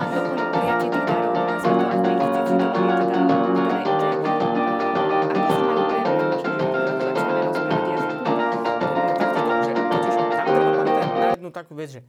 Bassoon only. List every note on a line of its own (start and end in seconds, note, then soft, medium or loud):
0.00 0.33 F2 medium
0.37 0.50 F2 medium
0.53 1.00 A#2 medium
1.08 1.55 A#2 loud
1.63 1.99 A#2 loud
2.03 2.15 A#2 medium
2.19 2.54 C#3 medium
2.59 2.71 C#3 medium
2.74 3.21 A#2 medium
3.29 3.76 A#2 loud
3.84 4.20 D#2 medium
4.23 4.36 D#3 medium
4.39 4.75 A#2 medium
4.79 4.92 A#2 medium
4.94 5.35 D#2 medium
5.49 5.96 D#2 loud
6.04 6.40 F2 medium
6.59 6.95 C3 medium
7.00 7.12 C3 medium
7.15 7.62 F2 medium
7.70 8.17 F2 medium
8.26 8.61 A#2 medium
8.65 8.78 A#2 medium
8.80 9.15 F2 medium
9.20 9.32 F2 medium
9.36 9.83 A#2 medium
9.90 10.37 A#2 loud
10.46 10.81 D#2 loud
10.86 10.98 D#3 medium
11.01 11.34 A#2 medium